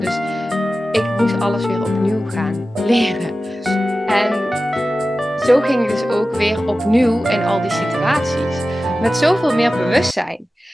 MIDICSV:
0, 0, Header, 1, 7, 480
1, 0, Start_track
1, 0, Tempo, 449775
1, 57, Time_signature, 4, 2, 24, 8
1, 10785, End_track
2, 0, Start_track
2, 0, Title_t, "Grand piano"
2, 0, Program_c, 0, 0
2, 0, Control_c, 0, 64, 127
2, 0, Note_on_c, 0, 63, 40
2, 0, Note_on_c, 0, 70, 47
2, 69, Control_c, 0, 64, 0
2, 110, Note_off_c, 0, 70, 0
2, 257, Note_off_c, 0, 63, 0
2, 2937, Note_on_c, 0, 75, 33
2, 3112, Note_on_c, 0, 78, 41
2, 3118, Control_c, 0, 64, 127
2, 3912, Control_c, 0, 64, 0
2, 4095, Note_off_c, 0, 75, 0
2, 4097, Control_c, 0, 64, 127
2, 4243, Note_off_c, 0, 78, 0
2, 5331, Note_on_c, 0, 76, 37
2, 5833, Control_c, 0, 64, 0
2, 6012, Note_off_c, 0, 76, 0
2, 6946, Control_c, 0, 64, 127
2, 7245, Note_on_c, 0, 77, 39
2, 7728, Note_on_c, 0, 74, 62
2, 7755, Control_c, 0, 64, 0
2, 7896, Note_off_c, 0, 77, 0
2, 7912, Note_on_c, 0, 77, 39
2, 7930, Control_c, 0, 64, 127
2, 9428, Note_on_c, 0, 81, 47
2, 9470, Note_off_c, 0, 74, 0
2, 9622, Note_off_c, 0, 77, 0
2, 9673, Control_c, 0, 64, 0
2, 9871, Note_off_c, 0, 81, 0
2, 9878, Control_c, 0, 64, 127
2, 10785, End_track
3, 0, Start_track
3, 0, Title_t, "Tine electric piano"
3, 0, Program_c, 1, 4
3, 74, Note_on_c, 1, 77, 105
3, 549, Note_on_c, 1, 75, 97
3, 560, Note_off_c, 1, 77, 0
3, 1031, Note_on_c, 1, 74, 84
3, 1038, Note_off_c, 1, 75, 0
3, 1271, Note_off_c, 1, 74, 0
3, 1272, Note_on_c, 1, 70, 80
3, 1752, Note_on_c, 1, 69, 81
3, 1759, Note_off_c, 1, 70, 0
3, 2192, Note_off_c, 1, 69, 0
3, 3903, Note_on_c, 1, 78, 99
3, 4367, Note_on_c, 1, 76, 99
3, 4395, Note_off_c, 1, 78, 0
3, 4606, Note_on_c, 1, 74, 85
3, 4620, Note_off_c, 1, 76, 0
3, 4822, Note_on_c, 1, 78, 86
3, 4860, Note_off_c, 1, 74, 0
3, 5047, Note_on_c, 1, 76, 99
3, 5088, Note_off_c, 1, 78, 0
3, 5517, Note_off_c, 1, 76, 0
3, 5536, Note_on_c, 1, 74, 82
3, 5784, Note_on_c, 1, 75, 98
3, 5805, Note_off_c, 1, 74, 0
3, 6014, Note_on_c, 1, 72, 80
3, 6049, Note_off_c, 1, 75, 0
3, 6505, Note_on_c, 1, 70, 74
3, 6531, Note_off_c, 1, 72, 0
3, 6760, Note_on_c, 1, 69, 62
3, 6770, Note_off_c, 1, 70, 0
3, 7215, Note_off_c, 1, 69, 0
3, 7744, Note_on_c, 1, 77, 105
3, 8227, Note_on_c, 1, 76, 102
3, 8236, Note_off_c, 1, 77, 0
3, 8470, Note_off_c, 1, 76, 0
3, 8477, Note_on_c, 1, 74, 86
3, 8710, Note_on_c, 1, 72, 73
3, 8715, Note_off_c, 1, 74, 0
3, 9666, Note_on_c, 1, 71, 83
3, 9694, Note_off_c, 1, 72, 0
3, 10140, Note_on_c, 1, 75, 97
3, 10157, Note_off_c, 1, 71, 0
3, 10382, Note_on_c, 1, 71, 74
3, 10387, Note_off_c, 1, 75, 0
3, 10785, Note_off_c, 1, 71, 0
3, 10785, End_track
4, 0, Start_track
4, 0, Title_t, "String section"
4, 0, Program_c, 2, 48
4, 7732, Note_on_c, 2, 74, 77
4, 7746, Note_on_c, 2, 69, 67
4, 9637, Note_off_c, 2, 74, 0
4, 9676, Note_on_c, 2, 75, 78
4, 9684, Note_on_c, 2, 59, 76
4, 10785, Note_off_c, 2, 59, 0
4, 10785, Note_off_c, 2, 69, 0
4, 10785, Note_off_c, 2, 75, 0
4, 10785, End_track
5, 0, Start_track
5, 0, Title_t, "Nylon-string guitar"
5, 0, Program_c, 3, 24
5, 0, Note_on_c, 3, 55, 57
5, 0, Note_on_c, 3, 58, 58
5, 0, Note_on_c, 3, 62, 54
5, 69, Note_on_c, 3, 51, 66
5, 500, Note_off_c, 3, 55, 0
5, 502, Note_off_c, 3, 58, 0
5, 504, Note_off_c, 3, 62, 0
5, 543, Note_on_c, 3, 55, 57
5, 549, Note_on_c, 3, 58, 50
5, 1000, Note_off_c, 3, 51, 0
5, 1018, Note_off_c, 3, 55, 0
5, 1019, Note_on_c, 3, 46, 67
5, 1020, Note_off_c, 3, 58, 0
5, 1267, Note_on_c, 3, 55, 59
5, 1271, Note_on_c, 3, 58, 60
5, 1276, Note_on_c, 3, 62, 69
5, 1945, Note_off_c, 3, 55, 0
5, 1945, Note_off_c, 3, 58, 0
5, 1949, Note_off_c, 3, 62, 0
5, 1955, Note_off_c, 3, 46, 0
5, 1979, Note_on_c, 3, 45, 74
5, 1982, Note_on_c, 3, 55, 62
5, 1987, Note_on_c, 3, 60, 61
5, 1992, Note_on_c, 3, 64, 58
5, 2423, Note_off_c, 3, 55, 0
5, 2423, Note_off_c, 3, 60, 0
5, 2427, Note_off_c, 3, 64, 0
5, 2478, Note_on_c, 3, 55, 52
5, 2481, Note_on_c, 3, 60, 61
5, 2488, Note_on_c, 3, 64, 60
5, 2791, Note_off_c, 3, 55, 0
5, 2793, Note_off_c, 3, 60, 0
5, 2795, Note_off_c, 3, 64, 0
5, 2915, Note_off_c, 3, 45, 0
5, 2954, Note_on_c, 3, 56, 74
5, 2956, Note_on_c, 3, 60, 57
5, 2959, Note_on_c, 3, 66, 55
5, 2964, Note_on_c, 3, 70, 61
5, 3148, Note_off_c, 3, 60, 0
5, 3150, Note_off_c, 3, 66, 0
5, 3153, Note_off_c, 3, 70, 0
5, 3204, Note_on_c, 3, 60, 63
5, 3206, Note_on_c, 3, 66, 64
5, 3209, Note_on_c, 3, 70, 65
5, 3873, Note_off_c, 3, 60, 0
5, 3873, Note_off_c, 3, 66, 0
5, 3875, Note_off_c, 3, 70, 0
5, 3883, Note_off_c, 3, 56, 0
5, 3904, Note_on_c, 3, 55, 70
5, 3904, Note_on_c, 3, 59, 57
5, 3909, Note_on_c, 3, 69, 66
5, 3910, Note_on_c, 3, 66, 63
5, 4342, Note_off_c, 3, 59, 0
5, 4343, Note_off_c, 3, 66, 0
5, 4345, Note_off_c, 3, 69, 0
5, 4365, Note_on_c, 3, 59, 54
5, 4371, Note_on_c, 3, 66, 52
5, 4375, Note_on_c, 3, 69, 54
5, 4828, Note_on_c, 3, 50, 68
5, 4839, Note_off_c, 3, 55, 0
5, 5053, Note_off_c, 3, 59, 0
5, 5057, Note_off_c, 3, 66, 0
5, 5057, Note_off_c, 3, 69, 0
5, 5073, Note_on_c, 3, 59, 62
5, 5080, Note_on_c, 3, 66, 57
5, 5083, Note_on_c, 3, 69, 62
5, 5768, Note_off_c, 3, 59, 0
5, 5769, Note_off_c, 3, 66, 0
5, 5772, Note_off_c, 3, 69, 0
5, 5779, Note_off_c, 3, 50, 0
5, 5794, Note_on_c, 3, 48, 70
5, 5800, Note_on_c, 3, 63, 57
5, 5802, Note_on_c, 3, 58, 51
5, 5803, Note_on_c, 3, 67, 68
5, 6118, Note_off_c, 3, 63, 0
5, 6120, Note_off_c, 3, 58, 0
5, 6120, Note_off_c, 3, 67, 0
5, 6280, Note_on_c, 3, 58, 51
5, 6286, Note_on_c, 3, 63, 54
5, 6291, Note_on_c, 3, 67, 59
5, 6612, Note_off_c, 3, 58, 0
5, 6614, Note_off_c, 3, 63, 0
5, 6617, Note_off_c, 3, 67, 0
5, 6743, Note_off_c, 3, 48, 0
5, 6760, Note_on_c, 3, 41, 69
5, 6761, Note_on_c, 3, 51, 51
5, 6766, Note_on_c, 3, 57, 55
5, 6769, Note_on_c, 3, 60, 62
5, 6911, Note_off_c, 3, 51, 0
5, 6912, Note_off_c, 3, 57, 0
5, 6915, Note_off_c, 3, 60, 0
5, 7010, Note_on_c, 3, 51, 59
5, 7012, Note_on_c, 3, 57, 59
5, 7021, Note_on_c, 3, 60, 64
5, 7456, Note_off_c, 3, 51, 0
5, 7457, Note_off_c, 3, 57, 0
5, 7462, Note_off_c, 3, 60, 0
5, 7480, Note_on_c, 3, 53, 51
5, 7488, Note_on_c, 3, 57, 57
5, 7492, Note_on_c, 3, 62, 52
5, 7706, Note_off_c, 3, 41, 0
5, 7733, Note_on_c, 3, 46, 75
5, 8172, Note_off_c, 3, 53, 0
5, 8176, Note_off_c, 3, 57, 0
5, 8177, Note_off_c, 3, 62, 0
5, 8228, Note_on_c, 3, 53, 48
5, 8235, Note_on_c, 3, 57, 54
5, 8235, Note_on_c, 3, 62, 53
5, 8533, Note_off_c, 3, 53, 0
5, 8536, Note_off_c, 3, 57, 0
5, 8536, Note_off_c, 3, 62, 0
5, 8672, Note_off_c, 3, 46, 0
5, 8708, Note_on_c, 3, 41, 72
5, 8712, Note_on_c, 3, 53, 53
5, 8714, Note_on_c, 3, 57, 54
5, 8721, Note_on_c, 3, 62, 58
5, 9182, Note_off_c, 3, 53, 0
5, 9184, Note_off_c, 3, 57, 0
5, 9187, Note_off_c, 3, 62, 0
5, 9434, Note_on_c, 3, 54, 56
5, 9438, Note_on_c, 3, 57, 56
5, 9446, Note_on_c, 3, 63, 65
5, 9640, Note_off_c, 3, 41, 0
5, 9665, Note_on_c, 3, 47, 69
5, 10349, Note_off_c, 3, 54, 0
5, 10351, Note_off_c, 3, 57, 0
5, 10353, Note_off_c, 3, 63, 0
5, 10381, Note_on_c, 3, 54, 62
5, 10386, Note_on_c, 3, 57, 60
5, 10390, Note_on_c, 3, 63, 64
5, 10582, Note_off_c, 3, 54, 0
5, 10585, Note_off_c, 3, 57, 0
5, 10586, Note_off_c, 3, 63, 0
5, 10598, Note_off_c, 3, 47, 0
5, 10610, Note_on_c, 3, 54, 53
5, 10612, Note_on_c, 3, 42, 64
5, 10615, Note_on_c, 3, 57, 52
5, 10624, Note_on_c, 3, 63, 65
5, 10785, Note_off_c, 3, 42, 0
5, 10785, Note_off_c, 3, 54, 0
5, 10785, Note_off_c, 3, 57, 0
5, 10785, Note_off_c, 3, 63, 0
5, 10785, End_track
6, 0, Start_track
6, 0, Title_t, "Cello"
6, 0, Program_c, 4, 42
6, 7748, Note_on_c, 4, 53, 89
6, 8191, Note_off_c, 4, 53, 0
6, 8221, Note_on_c, 4, 52, 80
6, 8444, Note_off_c, 4, 52, 0
6, 8470, Note_on_c, 4, 50, 83
6, 8689, Note_off_c, 4, 50, 0
6, 8695, Note_on_c, 4, 48, 80
6, 9615, Note_off_c, 4, 48, 0
6, 9652, Note_on_c, 4, 47, 77
6, 10102, Note_off_c, 4, 47, 0
6, 10128, Note_on_c, 4, 51, 71
6, 10357, Note_off_c, 4, 51, 0
6, 10379, Note_on_c, 4, 47, 75
6, 10785, Note_off_c, 4, 47, 0
6, 10785, End_track
7, 0, Start_track
7, 0, Title_t, "Drums"
7, 50, Note_on_c, 9, 82, 62
7, 156, Note_off_c, 9, 82, 0
7, 289, Note_on_c, 9, 82, 26
7, 395, Note_off_c, 9, 82, 0
7, 534, Note_on_c, 9, 82, 64
7, 641, Note_off_c, 9, 82, 0
7, 777, Note_on_c, 9, 82, 26
7, 883, Note_off_c, 9, 82, 0
7, 1009, Note_on_c, 9, 82, 63
7, 1116, Note_off_c, 9, 82, 0
7, 1264, Note_on_c, 9, 82, 28
7, 1371, Note_off_c, 9, 82, 0
7, 1492, Note_on_c, 9, 82, 62
7, 1599, Note_off_c, 9, 82, 0
7, 1737, Note_on_c, 9, 82, 27
7, 1844, Note_off_c, 9, 82, 0
7, 1978, Note_on_c, 9, 82, 66
7, 2085, Note_off_c, 9, 82, 0
7, 2217, Note_on_c, 9, 82, 27
7, 2323, Note_off_c, 9, 82, 0
7, 2456, Note_on_c, 9, 82, 62
7, 2563, Note_off_c, 9, 82, 0
7, 2703, Note_on_c, 9, 82, 26
7, 2810, Note_off_c, 9, 82, 0
7, 2950, Note_on_c, 9, 82, 64
7, 3057, Note_off_c, 9, 82, 0
7, 3193, Note_on_c, 9, 82, 24
7, 3300, Note_off_c, 9, 82, 0
7, 3423, Note_on_c, 9, 82, 60
7, 3530, Note_off_c, 9, 82, 0
7, 3667, Note_on_c, 9, 82, 26
7, 3774, Note_off_c, 9, 82, 0
7, 3898, Note_on_c, 9, 82, 60
7, 4005, Note_off_c, 9, 82, 0
7, 4144, Note_on_c, 9, 82, 25
7, 4250, Note_off_c, 9, 82, 0
7, 4381, Note_on_c, 9, 82, 59
7, 4488, Note_off_c, 9, 82, 0
7, 4630, Note_on_c, 9, 82, 26
7, 4736, Note_off_c, 9, 82, 0
7, 4863, Note_on_c, 9, 82, 67
7, 4969, Note_off_c, 9, 82, 0
7, 5100, Note_on_c, 9, 82, 29
7, 5206, Note_off_c, 9, 82, 0
7, 5337, Note_on_c, 9, 82, 66
7, 5444, Note_off_c, 9, 82, 0
7, 5568, Note_on_c, 9, 82, 30
7, 5675, Note_off_c, 9, 82, 0
7, 5817, Note_on_c, 9, 82, 60
7, 5923, Note_off_c, 9, 82, 0
7, 6051, Note_on_c, 9, 82, 26
7, 6158, Note_off_c, 9, 82, 0
7, 6286, Note_on_c, 9, 82, 60
7, 6392, Note_off_c, 9, 82, 0
7, 6532, Note_on_c, 9, 82, 27
7, 6638, Note_off_c, 9, 82, 0
7, 6767, Note_on_c, 9, 82, 68
7, 6874, Note_off_c, 9, 82, 0
7, 7008, Note_on_c, 9, 82, 24
7, 7114, Note_off_c, 9, 82, 0
7, 7253, Note_on_c, 9, 82, 67
7, 7360, Note_off_c, 9, 82, 0
7, 7501, Note_on_c, 9, 82, 28
7, 7608, Note_off_c, 9, 82, 0
7, 7737, Note_on_c, 9, 82, 62
7, 7844, Note_off_c, 9, 82, 0
7, 7980, Note_on_c, 9, 82, 27
7, 8086, Note_off_c, 9, 82, 0
7, 8216, Note_on_c, 9, 82, 66
7, 8323, Note_off_c, 9, 82, 0
7, 8459, Note_on_c, 9, 82, 29
7, 8566, Note_off_c, 9, 82, 0
7, 8690, Note_on_c, 9, 82, 66
7, 8797, Note_off_c, 9, 82, 0
7, 8932, Note_on_c, 9, 82, 29
7, 9039, Note_off_c, 9, 82, 0
7, 9173, Note_on_c, 9, 82, 60
7, 9279, Note_off_c, 9, 82, 0
7, 9418, Note_on_c, 9, 82, 28
7, 9524, Note_off_c, 9, 82, 0
7, 9656, Note_on_c, 9, 82, 62
7, 9763, Note_off_c, 9, 82, 0
7, 9898, Note_on_c, 9, 82, 25
7, 10004, Note_off_c, 9, 82, 0
7, 10132, Note_on_c, 9, 82, 63
7, 10239, Note_off_c, 9, 82, 0
7, 10381, Note_on_c, 9, 82, 25
7, 10488, Note_off_c, 9, 82, 0
7, 10616, Note_on_c, 9, 82, 64
7, 10723, Note_off_c, 9, 82, 0
7, 10785, End_track
0, 0, End_of_file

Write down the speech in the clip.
Dus ik moest alles weer opnieuw gaan leren. En zo ging ik dus ook weer opnieuw in al die situaties. Met zoveel meer bewustzijn.